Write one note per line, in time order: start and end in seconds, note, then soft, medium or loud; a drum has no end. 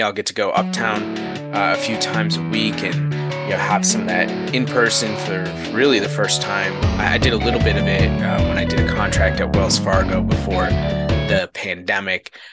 0.57 1.35 F#3 medium
0.57 closed hi-hat medium
0.76 1.35 A3 medium
0.76 closed hi-hat medium
0.96 1.35 E4 medium
0.96 closed hi-hat medium
1.16 1.36 F#4 medium
1.16 closed hi-hat medium
1.35 2.14 D3 medium
1.35 closed hi-hat medium
1.54 2.13 D4 medium
1.54 closed hi-hat soft
1.74 2.14 C#5 medium
1.74 closed hi-hat medium
1.93 2.13 F#4 medium
1.93 closed hi-hat soft
2.13 2.91 E3 medium
2.13 closed hi-hat medium
2.32 2.92 B3 medium
2.32 closed hi-hat medium
2.53 2.92 D4 medium
2.53 closed hi-hat medium
2.72 2.92 G#4 medium
2.72 closed hi-hat soft
2.92 3.70 D3 medium
2.92 closed hi-hat medium
3.11 3.70 F#4 medium
3.11 closed hi-hat soft
3.30 3.70 C#5 medium
3.30 closed hi-hat medium
3.51 3.70 B4 medium
3.51 closed hi-hat soft
3.70 4.48 F#3 medium
3.70 closed hi-hat medium
3.89 4.48 A3 medium
3.89 closed hi-hat medium
4.09 4.48 E4 medium
4.09 closed hi-hat medium
4.28 4.49 F#4 medium
4.28 closed hi-hat medium
4.47 5.27 D3 medium
4.47 closed hi-hat medium
4.67 5.27 D4 medium
4.67 closed hi-hat medium
4.86 5.27 C#5 medium
4.86 closed hi-hat medium
5.06 5.27 F#4 medium
5.06 closed hi-hat medium
5.25 6.04 E3 medium
5.25 closed hi-hat medium
5.46 6.04 B3 medium
5.46 closed hi-hat medium
5.65 6.04 D4 medium
5.65 closed hi-hat medium
5.85 6.04 G#4 medium
5.85 closed hi-hat medium
6.04 6.82 D3 medium
6.04 closed hi-hat medium
6.24 6.82 F#4 medium
6.24 closed hi-hat medium
6.43 6.82 C#5 medium
6.43 closed hi-hat medium
6.63 6.82 B4 medium
6.63 closed hi-hat soft
6.82 6.98 F#1 medium
6.82 7.00 F#3 medium
6.82 7.00 A3 medium
6.82 7.01 C#4 medium
6.82 kick medium
6.82 closed hi-hat medium
6.82 crash medium
7.02 7.18 F#1 medium
7.02 7.20 F#3 medium
7.02 7.20 A3 medium
7.02 closed hi-hat medium
7.22 7.53 C#2 medium
7.22 7.39 F#3 medium
7.22 7.39 A3 medium
7.22 kick medium
7.22 snare medium
7.22 closed hi-hat medium
7.41 7.59 F#3 medium
7.41 7.60 A3 medium
7.41 7.60 C#4 medium
7.41 7.51 F#5 medium
7.41 closed hi-hat medium
7.51 7.71 E5 medium
7.51 snare soft
7.60 7.76 D2 medium
7.60 7.78 D3 medium
7.60 7.79 F#3 medium
7.60 7.79 A3 medium
7.60 kick loud
7.60 closed hi-hat medium
7.71 8.00 D5 medium
7.80 7.96 D2 medium
7.80 7.97 D3 medium
7.80 7.98 F#3 medium
7.80 closed hi-hat medium
7.99 8.15 D2 medium
7.99 8.17 D3 medium
7.99 8.18 F#3 medium
7.99 8.18 A3 medium
7.99 8.29 C#5 medium
7.99 kick medium
7.99 snare medium
7.99 closed hi-hat medium
8.18 8.35 A2 medium
8.18 8.36 D3 medium
8.18 8.36 F#3 medium
8.18 closed hi-hat medium
8.29 8.65 D5 medium
8.38 8.70 E1 medium
8.38 8.56 E3 medium
8.38 8.57 B3 medium
8.38 8.57 D4 medium
8.38 kick medium
8.38 closed hi-hat medium
8.57 8.75 E3 medium
8.57 8.75 B3 medium
8.57 closed hi-hat medium
8.67 8.85 B4 medium
8.76 8.93 E1 medium
8.76 8.94 E3 medium
8.76 8.94 B3 medium
8.76 kick medium
8.76 snare medium
8.76 closed hi-hat medium
8.87 8.96 B4 medium
8.95 9.12 E1 medium
8.95 9.14 E3 medium
8.95 9.15 B3 medium
8.95 9.15 D4 medium
8.95 9.32 C#5 medium
8.95 closed hi-hat medium
9.07 snare soft
9.15 9.31 D2 medium
9.15 9.33 D3 medium
9.15 9.33 F#3 medium
9.15 9.34 B3 medium
9.15 kick medium
9.15 closed hi-hat medium
9.34 9.52 D2 medium
9.34 9.52 D3 medium
9.34 9.52 F#3 medium
9.34 closed hi-hat soft
9.54 9.86 G#2 medium
9.54 9.73 D3 medium
9.54 9.73 F#3 medium
9.54 9.73 B3 medium
9.54 kick loud
9.54 snare loud
9.54 closed hi-hat medium
9.73 9.91 D3 medium
9.73 9.91 F#3 medium
9.73 closed hi-hat soft
9.92 10.09 F#1 medium
9.92 10.11 F#3 medium
9.92 10.11 A3 medium
9.92 10.12 C#4 medium
9.92 kick medium
9.92 closed hi-hat medium
10.12 10.29 F#1 medium
10.12 10.30 F#3 medium
10.12 10.30 A3 medium
10.12 closed hi-hat medium
10.31 10.64 C#2 medium
10.31 10.49 F#3 medium
10.31 10.49 A3 medium
10.31 kick medium
10.31 snare medium
10.31 closed hi-hat medium
10.50 10.69 F#3 medium
10.50 10.70 A3 medium
10.50 10.70 C#4 medium
10.50 10.64 F#5 medium
10.50 closed hi-hat medium
10.60 10.83 E5 medium
10.60 snare soft
10.70 10.87 D2 medium
10.70 10.89 D3 medium
10.70 10.89 F#3 medium
10.70 10.90 A3 medium
10.70 kick loud
10.70 closed hi-hat medium
10.83 11.11 D5 medium
10.90 11.07 D2 medium
10.90 11.07 D3 medium
10.90 11.07 F#3 medium
10.90 closed hi-hat medium
11.09 11.25 D2 medium
11.09 11.28 D3 medium
11.09 11.28 F#3 medium
11.09 11.28 A3 medium
11.09 11.38 C#5 medium
11.09 kick medium
11.09 snare loud
11.09 closed hi-hat medium
11.29 11.39 D#2 medium
11.29 11.39 D3 medium
11.29 11.39 F#3 medium
11.29 closed hi-hat medium